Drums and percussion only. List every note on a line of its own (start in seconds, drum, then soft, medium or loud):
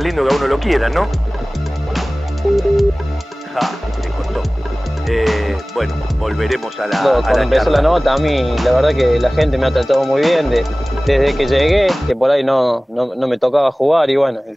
0.01 cross-stick medium
0.01 closed hi-hat medium
0.10 closed hi-hat medium
0.31 snare loud
0.31 clap medium
0.31 closed hi-hat medium
0.42 cross-stick medium
0.63 closed hi-hat medium
0.72 closed hi-hat medium
0.93 closed hi-hat medium
1.04 cross-stick medium
1.14 kick loud
1.14 closed hi-hat medium
1.34 cross-stick medium
1.55 closed hi-hat medium
1.66 cross-stick medium
1.66 closed hi-hat medium
1.76 closed hi-hat medium
1.96 snare loud
1.96 clap loud
1.96 closed hi-hat medium
2.28 closed hi-hat medium
2.38 closed hi-hat medium
2.59 closed hi-hat medium
2.79 kick loud
2.79 closed hi-hat medium
3.00 cross-stick medium
3.21 closed hi-hat medium
3.32 cross-stick soft
3.32 closed hi-hat medium
3.41 closed hi-hat medium
3.62 snare loud
3.62 clap medium
3.62 closed hi-hat medium
3.73 cross-stick medium
3.94 closed hi-hat medium
4.03 closed hi-hat medium
4.24 closed hi-hat medium
4.35 cross-stick medium
4.45 kick loud
4.45 closed hi-hat medium
4.65 cross-stick medium
4.86 closed hi-hat medium
4.97 cross-stick medium
4.97 closed hi-hat soft
5.07 kick medium
5.07 closed hi-hat medium
5.27 snare loud
5.27 clap medium
5.27 closed hi-hat medium
5.59 closed hi-hat medium
5.69 closed hi-hat medium
5.90 closed hi-hat soft
6.10 kick loud
6.10 closed hi-hat medium
6.31 cross-stick medium
6.52 closed hi-hat medium
6.63 cross-stick medium
6.63 closed hi-hat medium
6.72 closed hi-hat medium
6.93 snare loud
6.93 clap medium
6.93 closed hi-hat medium
7.04 cross-stick medium
7.25 closed hi-hat medium
7.34 closed hi-hat medium
7.55 closed hi-hat medium
7.66 cross-stick medium
7.76 kick loud
7.76 closed hi-hat medium
7.96 cross-stick medium
8.17 closed hi-hat medium
8.28 cross-stick medium
8.28 closed hi-hat medium
8.38 closed hi-hat medium
8.58 snare loud
8.58 clap medium
8.58 closed hi-hat medium
8.90 closed hi-hat medium
9.00 closed hi-hat medium
9.21 closed hi-hat medium
9.41 kick loud
9.41 closed hi-hat medium
9.62 cross-stick medium
9.83 closed hi-hat medium
9.94 cross-stick medium
9.94 closed hi-hat medium
10.03 closed hi-hat medium
10.24 snare loud
10.24 clap medium
10.24 closed hi-hat medium
10.35 cross-stick medium
10.56 closed hi-hat medium
10.65 closed hi-hat medium
10.86 closed hi-hat medium
10.97 cross-stick medium
11.07 kick loud
11.07 closed hi-hat medium
11.28 cross-stick medium
11.28 snare medium
11.48 closed hi-hat medium
11.59 cross-stick medium
11.59 closed hi-hat medium
11.69 kick medium
11.69 closed hi-hat medium
11.90 snare loud
11.90 clap medium
11.90 closed hi-hat medium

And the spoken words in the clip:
lindo que a uno lo quiera, ¿no? Ay, se cortó. Eh, bueno, volveremos a la. No, a cuando empezó la nota, a mí la verdad que la gente me ha tratado muy bien de, desde que llegué, que por ahí no, no, no me tocaba jugar y bueno, el